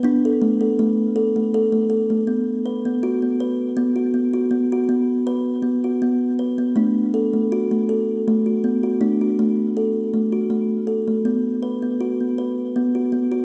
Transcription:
<<
  \new Staff \with { instrumentName = "Kalimba" } { \time 3/4 \key b \minor \tempo 4 = 80 d'16 a'16 a16 a'16 a8 a'16 a16 a'16 a16 a'16 a16 | r8 b'16 b16 fis'16 b16 b'8 b16 fis'16 b16 fis'16 | r16 fis'16 b8 b'8 b16 fis'16 b8 b'16 b16 | a8 a'16 a16 fis'16 a16 a'8 a16 fis'16 b16 fis'16 |
a16 fis'16 a8 a'8 a16 fis'16 a8 a'16 a16 | r8 b'16 b16 fis'16 b16 b'8 b16 fis'16 b16 fis'16 | }
  \new Staff \with { instrumentName = "Kalimba" } { \time 3/4 \key b \minor b2. | b2. | b2. | d'2. |
d'2. | b2. | }
>>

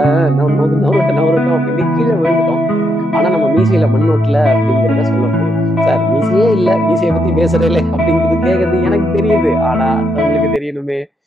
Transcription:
\new Staff \with { instrumentName = "Clean electric guitar" } { \time 4/4 \key cis \phrygian \tempo 4 = 68 cis8 gis8 e'8 b8 e8 e'8 gis8 e'8 | a,8 a8 e'8 cis'8 e8 e'8 a8 e'8 | e,8 a8 e'8 b8 e8 e'8 a8 e'8 | }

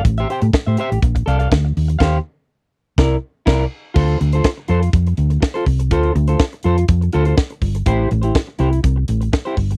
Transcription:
<<
  \new Staff \with { instrumentName = "Clean electric guitar" } { \time 4/4 \key d \minor \tempo 4 = 123 r16 <g' c'' e''>16 <g' c'' g''>16 r8 <g' c'' e''>16 <g' c'' e''>8 r8 <a' d'' f''>16 <a' d'' f''>16 r4 | <g' c'' f''>8 r4. <e' bes' d''>8 r8 <e' bes' d''>8 r8 | <f' a' c''>8 r16 <f' a' c''>16 r8 <f' a' c''>8 r4 r16 <f' a' c''>8 r16 | <f' a' c''>8 r16 <f' a' c''>16 r8 <f' a' c''>8 r8 <f' a' c''>16 <f' a' c''>16 r4 |
<e' g' c''>8 r16 <e' g' c''>16 r8 <e' g' c''>8 r4 r16 <e' g' c''>8 r16 | }
  \new Staff \with { instrumentName = "Fingered electric bass" } { \clef bass \time 4/4 \key d \minor a,,8 r16 a,16 r16 a,16 r16 a,,16 bes,,8 c,8 d,8 ees,8 | ees,8 r4. c,8 r8 c,8 r8 | d,8 d,8 r8 f,8 f,8 d,8 r8 c,8 | d,8 d,8 r8 f,8 f,8 d,8 r8 g,,8 |
a,,8 a,,8 r8 c,8 c,8 a,,8 r8 g,,8 | }
  \new DrumStaff \with { instrumentName = "Drums" } \drummode { \time 4/4 <hh bd>16 hh16 hh16 hh16 <bd sn>8 hh16 hh16 <hh bd>16 <hh bd>16 hh16 hh16 <bd sn>8 hho16 hh16 | <cymc bd sn>4 r4 <bd sn>4 <cymc bd sn>4 | <cymc bd>16 hh16 hh16 hh16 <bd sn>8 hh16 hh16 <hh bd>16 hh16 hh16 hh16 <bd sn>16 hh16 <hho bd>16 hh16 | <hh bd>16 hh16 hh16 hh16 <bd sn>16 hh16 hh16 hh16 <hh bd>16 hh16 hh16 hh16 <bd sn>16 hh16 <hho bd>16 hh16 |
<hh bd>8 hh16 hh16 <bd sn>8 hh16 hh16 <hh bd>8 hh16 hh16 <bd sn>16 hh16 <hho bd>16 hh16 | }
>>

